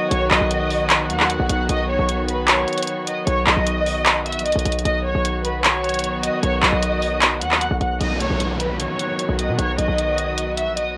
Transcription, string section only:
0.00 4.81 D#3 medium
0.00 4.81 F#3 medium
0.00 4.81 B3 medium
0.00 4.81 F#4 medium
4.85 7.98 D#3 medium
4.85 7.98 F#3 medium
4.85 7.98 B3 medium
4.85 7.98 F#4 medium
8.01 10.97 D#3 medium
8.01 10.97 F#3 medium
8.01 10.97 B3 medium
8.01 10.97 F#4 medium

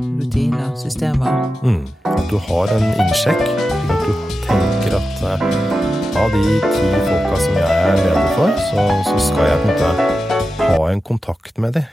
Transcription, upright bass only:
0.00 0.30 B2 loud
0.34 0.52 A#2 medium
0.52 0.94 B2 loud
0.95 1.13 A#2 medium
1.14 1.52 C3 loud
2.17 2.46 E2 medium
2.48 2.77 F#2 medium
2.78 2.89 G2 medium
2.89 2.97 E2 medium
2.98 3.07 D2 medium
3.08 3.38 A2 medium
3.39 3.68 B2 medium
3.69 3.98 D2 medium
3.99 4.29 E2 medium
4.30 4.59 B1 medium
4.61 4.89 A1 medium
4.90 5.20 C2 medium
5.21 5.51 G1 medium
5.52 5.69 A1 medium
5.70 muted upright bass stroke soft
5.82 6.00 D2 medium
6.01 muted upright bass stroke soft
6.13 6.42 C2 medium
6.43 6.61 G1 medium
6.63 muted upright bass stroke soft
6.75 7.04 B1 medium
7.05 7.34 C2 medium
7.35 7.64 D2 medium
7.66 7.95 E2 medium
7.96 8.07 G2 medium
8.07 8.15 E2 medium
8.16 8.25 C2 medium
8.26 8.56 B2 medium
8.57 8.67 F#2 medium
8.67 8.77 D2 medium
8.78 8.87 B1 medium
8.88 9.17 E2 medium
9.17 9.47 D2 medium
9.48 9.58 C#2 medium
9.59 9.68 A1 medium
9.69 9.78 F#1 medium
9.79 10.09 B1 medium
10.10 10.39 A1 medium
10.40 10.69 G1 medium
10.69 10.77 F#1 medium

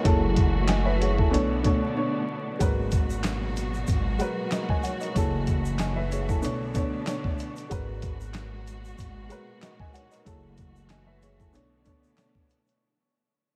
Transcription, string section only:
0.05 1.31 E3 medium
0.05 1.31 F#3 medium
0.05 1.31 A3 medium
0.05 1.31 F#4 medium
1.33 2.59 D3 medium
1.33 2.59 A3 medium
1.33 2.59 B3 medium
1.33 2.59 D4 medium
2.60 5.13 A#2 medium
2.60 5.13 B2 medium
2.60 6.39 F#3 medium
2.60 6.39 F#4 medium
5.16 6.42 E3 medium
5.16 7.69 A3 medium
6.43 7.70 D3 medium
6.43 7.70 B3 medium
6.43 7.70 D4 medium
7.71 10.24 A#2 medium
7.71 10.24 B2 medium
7.71 10.24 G#3 medium
7.71 10.24 F#4 medium
10.27 11.53 E3 medium
10.27 11.53 F#3 medium
10.27 11.53 A3 medium
10.27 11.53 F#4 medium
11.54 12.80 D3 medium
11.54 12.80 A3 medium
11.54 12.80 B3 medium
11.54 12.80 D4 medium

